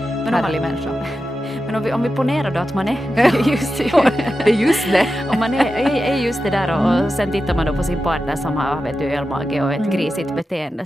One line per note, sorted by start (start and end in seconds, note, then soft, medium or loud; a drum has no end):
0.00 7.48 C#2 medium
0.00 7.48 C#3 medium
0.00 10.40 C#4 medium
0.00 10.40 G#4 medium
0.00 2.45 E5 medium
2.17 10.10 F#5 medium
7.49 10.40 C#2 medium
7.49 10.40 C#3 medium
7.49 10.40 G#4 medium
7.49 impact medium
8.34 10.40 E5 medium